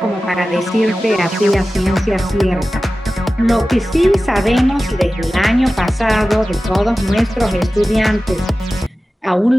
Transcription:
Already playing: synth texture F#3 E4, ambient pad F#4 C#5 E5, riser
0.01 acid bass F#3
0.23 acid bass A3
0.34 acid bass F#3
0.55 acid bass A3
0.66 acid bass F#3
0.88 acid bass F#3
0.99 acid bass G4
1.10 acid bass F#4
1.21 acid bass E3
1.32 acid bass F#3
1.42 acid bass G3
1.53 synth texture F#3 C#4, acid bass F#3, kick, closed hi-hat, crash
1.75 analog synth bass F#1, acid bass A3, open hi-hat
1.86 analog synth bass C#2, acid bass F#3, closed hi-hat
1.97 kick, clap, closed hi-hat
2.08 acid bass A3
2.18 analog synth bass F#1, acid bass F#3, clap, open hi-hat
2.29 analog synth bass F#1, closed hi-hat
2.40 acid bass A3, kick, closed hi-hat
2.51 acid bass F#3
2.62 analog synth bass F#1, open hi-hat
2.73 analog synth bass F#1, acid bass A3, closed hi-hat
2.84 acid bass F#3, kick, clap, closed hi-hat
3.05 analog synth bass F#1, acid bass A3, open hi-hat
3.16 analog synth bass F#1, acid bass F#3, closed hi-hat
3.27 kick, closed hi-hat
3.38 acid bass A3
3.49 analog synth bass F#1, acid bass F#3, open hi-hat
3.60 analog synth bass C#2, closed hi-hat
3.71 acid bass A3, kick, clap, closed hi-hat
3.82 acid bass F#3
3.92 analog synth bass F#1, open hi-hat
4.03 analog synth bass F#1, acid bass A3, closed hi-hat
4.14 acid bass F#3, kick, closed hi-hat
4.36 analog synth bass F#1, acid bass A3, open hi-hat
4.47 analog synth bass F#1, acid bass F#3, closed hi-hat
4.58 kick, clap, closed hi-hat
4.68 acid bass A3
4.79 analog synth bass F#1, acid bass F#3, open hi-hat
4.90 analog synth bass F#1, closed hi-hat
5.01 acid bass A3, synth texture B3, kick, closed hi-hat
5.12 acid bass F#3
5.23 analog synth bass F#1, open hi-hat
5.34 analog synth bass C#2, acid bass A3, closed hi-hat
5.45 acid bass F#3, kick, clap, closed hi-hat
5.66 analog synth bass F#1, acid bass A3, clap, open hi-hat
5.77 analog synth bass F#1, acid bass F#3, closed hi-hat
5.88 kick, closed hi-hat
5.99 acid bass A3
6.10 analog synth bass F#1, acid bass F#3, open hi-hat
6.21 analog synth bass F#1, closed hi-hat
6.32 acid bass A3, kick, clap, closed hi-hat
6.42 acid bass F#3
6.53 analog synth bass F#1, open hi-hat
6.64 analog synth bass F#1, acid bass A3, closed hi-hat
6.75 acid bass F#3, kick, closed hi-hat
6.97 analog synth bass F#1, acid bass A3, open hi-hat
7.08 analog synth bass C#2, acid bass F#3, closed hi-hat
7.18 kick, clap, closed hi-hat
7.29 acid bass A3
7.40 analog synth bass F#1, acid bass F#3, open hi-hat
7.51 analog synth bass F#1, closed hi-hat
7.62 acid bass A3, kick, closed hi-hat
7.73 acid bass F#3
7.84 analog synth bass F#1, open hi-hat
7.95 analog synth bass F#1, acid bass A3, closed hi-hat
8.05 acid bass F#3, kick, clap, closed hi-hat
8.27 analog synth bass F#1, acid bass A3, open hi-hat
8.38 analog synth bass F#1, acid bass F#3, closed hi-hat
8.49 synth texture C#4, kick, closed hi-hat
8.60 acid bass F#3
8.71 analog synth bass F#1, acid bass F#3, open hi-hat, ride
8.82 analog synth bass C#2, closed hi-hat

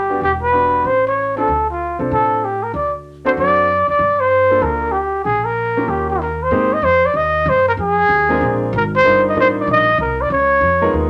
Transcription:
Already playing: upright bass G1, trumpet G4
0.10 grand piano B3 D4 F#4 G4
0.21 upright bass E1, trumpet G4
0.42 trumpet B4
0.52 grand piano B3 D4 F#4 G4
0.84 upright bass A1, trumpet C5
1.07 trumpet C#5
1.36 grand piano C4 D4 F4 A4, trumpet A4
1.48 upright bass D2
1.70 trumpet F4
1.99 upright bass C2, grand piano C4 D4 F4 A4
2.11 upright bass A2, trumpet A4
2.44 trumpet G4
2.63 trumpet A#4
2.74 upright bass D2, trumpet D5
3.25 grand piano C4 D4 F#4 A4, trumpet C5
3.37 upright bass F#2, trumpet D5
3.88 upright bass D2, trumpet D5
3.99 upright bass G2
4.20 trumpet C5
4.50 grand piano A#3 D4 F4 A4
4.61 upright bass D2, trumpet A4 A#4
4.91 trumpet G4
5.24 upright bass A#1, trumpet G#4
5.45 trumpet A#4
5.77 grand piano A#3 C#4 F4 G4
5.88 upright bass D#2, trumpet G4
6.10 trumpet G4
6.22 trumpet A#4
6.43 trumpet C5
6.51 upright bass G#2, grand piano G#3 A#3 C4 D#4 G4
6.73 trumpet D#5
6.82 upright bass F2, trumpet C5
7.06 trumpet D5
7.14 upright bass D#2, trumpet D#5
7.46 upright bass G2, trumpet C5
7.68 trumpet A#4
7.77 upright bass F2, trumpet G#4
8.09 upright bass D#2
8.29 grand piano G#3 C4 D4 F4 A#4
8.41 upright bass A#1
8.73 upright bass G#1, trumpet A#4
8.96 trumpet C5
9.04 upright bass G1, grand piano G3 D4 D#4 F4 A#4
9.29 trumpet D#5
9.35 upright bass A1, grand piano G3 D4 D#4 F4 A#4
9.40 trumpet C5
9.60 trumpet D5
9.67 upright bass A#1, trumpet D#5
9.98 upright bass C2, trumpet A#4
10.21 trumpet D5
10.30 upright bass C#2, trumpet C#5
10.61 upright bass F2
10.81 grand piano G#3 B3 D#4 F4 A#4
10.93 upright bass D#2

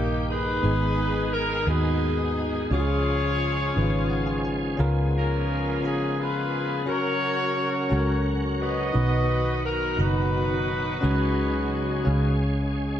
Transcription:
Already playing: fingered electric bass A#1, tine electric piano G2 A#3 D#4 G4 A#4, tonewheel organ D#3 G5, horn section A#3 D#4 G4
0.29 horn section D#4 G#4 B4
0.63 fingered electric bass G#1, tine electric piano G#2 B3 D#4 G#4, tonewheel organ G#3 B3 G#4
1.33 horn section A#4
1.67 fingered electric bass D#2, tine electric piano B3 D#4 F#4, horn section D#4 G#4 B4
2.71 fingered electric bass C#2, tine electric piano C#3 C#4 F4 F#4, tonewheel organ F3 C#4, horn section F4 G#4 C#5
2.80 tine electric piano G#4
3.74 fingered electric bass G#1, tine electric piano C#4 D#4 B4
3.82 tine electric piano F4
4.10 tine electric piano F#5
4.26 tine electric piano G#5
4.45 tine electric piano G#5
4.77 fingered electric bass C#2, tine electric piano C#3 C#4 F4 A#4, tonewheel organ B3
5.17 horn section C#4 F4 A#4
5.82 fingered electric bass G#1, tine electric piano C#4 F4 A#5, horn section G#4
6.20 horn section F4 G#4 B4
6.86 tonewheel organ C#3 F#3 C#4 F#4, tine electric piano C#4 F#4 A#4, horn section F#4 A#4 C#5
7.89 fingered electric bass C#2, tine electric piano C#4 F#4 A4
7.99 tine electric piano A#4
8.62 horn section F#4 B4 D#5
8.93 fingered electric bass B1, tine electric piano B2 D#4 F#4 B4, tonewheel organ D#3 B3
9.65 horn section A#4
9.97 fingered electric bass F#1, tine electric piano D#4 F#4 A#5, horn section D#4 F#4 B4
11.01 fingered electric bass C#2, tine electric piano C#3 C#4 F#4 G#4, tonewheel organ F#3 G#3 C#4 G#4
12.04 fingered electric bass C#2, tine electric piano C#3 C#4 G#4 F5, tonewheel organ C#3

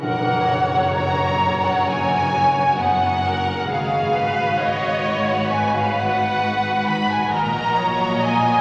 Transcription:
Already playing: harp C#4 C#5
0.02 double bass section F#1, cello section F#2, harp F#2, violin section F#4 A#4 F#5, viola section A#4, flute section F#5, tam-tam
0.26 harp C#3
0.49 harp A#3, viola section C#5
0.72 harp F#4
0.95 harp C#5, violin section A#5, flute section A#5
1.19 harp A#3
1.42 harp C#3
1.64 harp A#3, violin section F#5, flute section F#5
1.87 harp F#2, violin section G#5, flute section G#5
2.10 harp C#3
2.33 harp A#3
2.56 harp F#4
2.78 viola section B3, harp C#5, violin section F#5, flute section F#5
3.02 harp A#3
3.25 harp C#3, viola section A#4
3.47 harp A#3
3.69 double bass section G#1, harp G#2, cello section G#2, violin section F#4 B4 F5, viola section G#4, flute section F5
3.94 harp D#3
4.16 harp G#3, viola section B4
4.39 harp F#4
4.61 harp B4, viola section C#5, flute section D#5, violin section D#5
4.85 harp G#3
5.07 harp D#3
5.29 harp G#3, flute section F#5, violin section F#5
5.51 harp G#2, viola section B4, flute section G#5, violin section G#5
5.74 harp D#3, violin section F5, flute section F5
5.97 harp G#3, flute section F#5, violin section F#5
6.20 harp F#4
6.65 harp G#3
6.87 harp D#3, flute section B5, violin section B5
7.10 harp G#3, flute section G#5, violin section G#5
7.32 double bass section A#1, cello section A#2, harp A#2, violin section F#4 D#5 A#5, viola section A#4, flute section A#5
7.56 harp A#3
7.78 harp F#3, viola section C#5
8.01 harp F#4
8.23 harp D#5, viola section D#5, flute section G#5, violin section G#5
8.46 harp F#3

